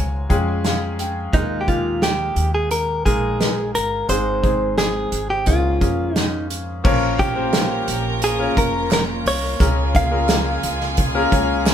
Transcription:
Already playing: upright bass C#2, grand piano G#2 G#3 C#4 F4 G#4 A#4 G#5 A#5, clean electric guitar C#5
0.29 upright bass F2, grand piano G#3 C#4 F4 G#4 G5, kick, closed hi-hat
0.48 grand piano G#5
0.64 grand piano F5, snare, closed hi-hat
0.99 grand piano G5, closed hi-hat
1.33 upright bass D#2, grand piano A#2 G#3 A#3 D#4 G#4, clean electric guitar D#4, kick, closed hi-hat
1.61 clean electric guitar G4
1.68 grand piano G#3 A#3 D#4 G4, clean electric guitar F4, kick, closed hi-hat
2.02 clean electric guitar G4, snare, closed hi-hat
2.36 upright bass D#2, closed hi-hat
2.55 clean electric guitar G#4
2.71 clean electric guitar A#4, closed hi-hat
3.06 upright bass A#1, grand piano G#3 A#3 D#4 A#4, clean electric guitar G#4, kick, closed hi-hat
3.40 snare, closed hi-hat
3.74 upright bass G1, clean electric guitar A#4, closed hi-hat
4.08 upright bass G#1, grand piano G#2 D#3 G#3 C4 D#4 G#4, clean electric guitar C5, closed hi-hat
4.43 grand piano G#3 C4 D#4 G#4, kick, closed hi-hat
4.78 clean electric guitar G#4, snare, closed hi-hat
5.12 upright bass G#1, closed hi-hat
5.30 clean electric guitar G4
5.46 upright bass C#2, grand piano G#2 A#3 C#4 F4 G#4, clean electric guitar F4, kick, closed hi-hat
5.81 upright bass F2, grand piano A#3 C#4 F4 G#4, kick, closed hi-hat
6.16 clean electric guitar D#4, snare, closed hi-hat
6.50 closed hi-hat
6.84 upright bass A#1, grand piano A#2 F3 A#3 C#4 F4 A#4 C#5, string section A#3 C#4 F4, violin section A#4 A#5, kick, crash
7.19 clean electric guitar G4, kick, closed hi-hat
7.36 grand piano A#3 C#4 F4 A#4 C5
7.53 snare, clap, closed hi-hat
7.88 upright bass A#1, closed hi-hat
8.22 clean electric guitar G#4, closed hi-hat
8.40 grand piano A#3 C#4 F4 A#4 C#5
8.57 upright bass F1, clean electric guitar A#4, kick, closed hi-hat
8.91 clean electric guitar A#4, snare, clap, closed hi-hat
9.26 upright bass C2, clean electric guitar C#5, open hi-hat
9.60 upright bass C#2, grand piano C#3 A#3 C#4 F4 G#4 A#4, string section C#3 G#3, violin section G#4 G#5, kick, closed hi-hat
9.95 clean electric guitar F5, kick, closed hi-hat
10.11 grand piano A#3 C#4 F4 G#4 A#4
10.29 snare, clap, closed hi-hat
10.63 upright bass C#2, closed hi-hat
10.80 snare
10.97 kick, closed hi-hat
11.15 grand piano A#3 C#4 F4 G#4 A#4
11.32 upright bass C#2, grand piano C#5, kick, closed hi-hat
11.43 grand piano F5
11.66 grand piano G#5, snare, clap, closed hi-hat

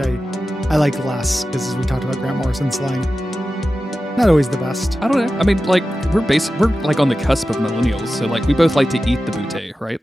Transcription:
0.03 double bass section G1, felt piano F#3, analog synth pad D4 B4 F#5, kick, closed hi-hat
0.33 felt piano G3, closed hi-hat
0.48 closed hi-hat
0.63 felt piano B3, kick, closed hi-hat
0.78 closed hi-hat
0.93 felt piano D4, closed hi-hat
1.23 felt piano F#4, kick, closed hi-hat
1.53 felt piano F#3, closed hi-hat
1.83 felt piano G3, kick, closed hi-hat
2.13 felt piano B3, closed hi-hat
2.43 felt piano D4, kick, closed hi-hat
2.73 felt piano F#4, closed hi-hat
2.88 closed hi-hat
3.03 felt piano F#3, kick, closed hi-hat
3.18 closed hi-hat
3.33 felt piano G3, closed hi-hat
3.63 felt piano B3, kick, closed hi-hat
3.93 felt piano D4, closed hi-hat
4.23 felt piano F#4, kick, closed hi-hat
4.53 felt piano F#3, closed hi-hat
4.83 double bass section E1, felt piano E3, analog synth pad E3 G4 E5, kick, closed hi-hat
5.13 felt piano G3, closed hi-hat
5.28 closed hi-hat
5.43 felt piano B3, kick, closed hi-hat
5.58 closed hi-hat
5.73 felt piano D4, closed hi-hat
6.03 felt piano E4, kick, closed hi-hat
6.33 felt piano E3, closed hi-hat
6.63 felt piano G3, kick, closed hi-hat
6.93 felt piano B3, closed hi-hat
7.23 double bass section C2, analog synth pad C3 C4 E5, felt piano E4, kick, closed hi-hat
7.53 felt piano G4, closed hi-hat
7.68 closed hi-hat
7.83 felt piano E3, kick, closed hi-hat
7.99 closed hi-hat
8.13 felt piano G3, closed hi-hat
8.43 felt piano C4, kick, closed hi-hat
8.73 felt piano G3, closed hi-hat
9.03 felt piano C5, kick, closed hi-hat
9.33 felt piano E3, closed hi-hat

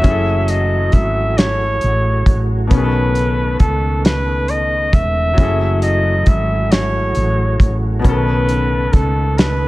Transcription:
Already playing: tonewheel organ A3, flugelhorn E5
0.00 grand piano F#3 C#4, kick, closed hi-hat
0.05 fretless electric bass F#1, tonewheel organ E3 F#3 F#4, grand piano E4 G#4
0.10 grand piano A4
0.48 flugelhorn D#5, closed hi-hat
0.92 fretless electric bass G#1, flugelhorn E5, kick, closed hi-hat
1.38 flugelhorn C#5, snare, closed hi-hat
1.81 fretless electric bass A1, closed hi-hat
2.26 fretless electric bass A1, kick, closed hi-hat
2.67 grand piano B2 B3, tonewheel organ C#3 D#3 B3, flugelhorn B4, kick, closed hi-hat
2.71 fretless electric bass B1, grand piano D#3 C#4
2.77 grand piano G#4
2.84 grand piano A4
3.15 closed hi-hat
3.60 fretless electric bass C#2, flugelhorn A4, kick, closed hi-hat
4.05 flugelhorn B4, snare, closed hi-hat
4.48 flugelhorn D#5, closed hi-hat
4.93 fretless electric bass E1, flugelhorn E5, kick, closed hi-hat
5.33 grand piano F#3 C#4
5.38 fretless electric bass F#1, tonewheel organ E3 F#3 F#4, grand piano E4 G#4, kick, closed hi-hat
5.43 grand piano A4
5.82 flugelhorn D#5, closed hi-hat
6.26 fretless electric bass G#1, flugelhorn E5, kick, closed hi-hat
6.71 flugelhorn C#5, snare, closed hi-hat
7.15 fretless electric bass A1, closed hi-hat
7.60 fretless electric bass A1, kick, closed hi-hat
7.99 grand piano B2 B3
8.04 fretless electric bass B1, tonewheel organ C#3 D#3 A3 B3, grand piano D#3 C#4, flugelhorn B4, kick, closed hi-hat
8.09 grand piano A4
8.49 closed hi-hat
8.93 fretless electric bass C#2, flugelhorn A4, kick, closed hi-hat
9.38 flugelhorn B4, snare, closed hi-hat

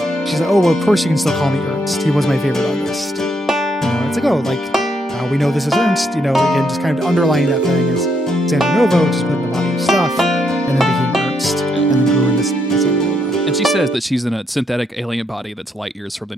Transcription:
Already playing: string section A#3 D4 C5, five-string banjo D5
0.00 twelve-string acoustic guitar F3 C4 D4 A#4
0.31 twelve-string acoustic guitar F3 C4 D4 A#4
0.63 twelve-string acoustic guitar F3 C4 D4 A#4
1.23 twelve-string acoustic guitar G2 D3 G3 G4, string section G3 D4 A4
1.28 twelve-string acoustic guitar D4 A4
1.91 twelve-string acoustic guitar G3 D4 G4 A4
2.22 twelve-string acoustic guitar G3 D4 G4 A4
2.55 twelve-string acoustic guitar G3 D4 G4 A4
2.86 twelve-string acoustic guitar G3 D4 G4 A4
3.18 twelve-string acoustic guitar G3 D4 G4 A4
3.49 five-string banjo D4
3.82 twelve-string acoustic guitar G2 D3 G3 A#3 D4 G4
4.45 twelve-string acoustic guitar G3 A#3 D4 G4
4.74 twelve-string acoustic guitar A#3 D4 G4, five-string banjo G4
4.79 twelve-string acoustic guitar G3
5.09 twelve-string acoustic guitar G3 A#3 D4 G4
5.40 twelve-string acoustic guitar G3 A#3 D4 G4
5.72 twelve-string acoustic guitar G3 A#3 D4 G4, five-string banjo F4
6.35 twelve-string acoustic guitar F3 C4 D#4 A4, five-string banjo D#4
7.01 twelve-string acoustic guitar F3 C4 D#4 A4, kalimba G4
7.17 kalimba F4
7.33 twelve-string acoustic guitar C4 D#4 A4
7.47 kalimba A4
7.63 twelve-string acoustic guitar F3 C4 D#4 A4, kalimba G4
7.95 twelve-string acoustic guitar C4 D#4 A4, kalimba F4
8.26 twelve-string acoustic guitar F3 C4 A4
8.61 five-string banjo D4
8.90 twelve-string acoustic guitar A#2 D3 F3 C4 D4 A#4, string section A#3 C5 D5
9.54 twelve-string acoustic guitar F3 C4 D4 A#4
9.85 twelve-string acoustic guitar F3 C4 D4 A#4, five-string banjo G4
10.16 twelve-string acoustic guitar F3 C4 D4 A#4, five-string banjo F4
10.48 twelve-string acoustic guitar F3 C4 D4 A#4
10.81 twelve-string acoustic guitar F3 C4 D4, five-string banjo A4
11.15 five-string banjo G4
11.43 twelve-string acoustic guitar G2 D3 G3 D4 G4 A4, string section G3 A4
11.77 kalimba D4
11.90 kalimba C4
12.06 twelve-string acoustic guitar G3 D4 G4 A4, kalimba D4
12.23 kalimba D#4
12.37 twelve-string acoustic guitar G3 G4 A4
12.70 twelve-string acoustic guitar G3 D4 G4 A4, kalimba D4
12.85 kalimba F4
13.00 twelve-string acoustic guitar G3 D4 G4 A4
13.32 twelve-string acoustic guitar G3 D4 G4 A4, kalimba G4
13.49 kalimba A4
13.65 five-string banjo D5

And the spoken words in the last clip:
she's like, oh well, of course you can still call me Ernst. He was my favorite artist. You know, and it's like, oh, like now we know this is Ernst. You know, again, just kind of underlining that thing as Cassandra Nova, which is put in the body of stuff. And then became Ernst, Yeah. and then grew into Cassandra Nova. and she says that she's in a synthetic alien body that's light years from the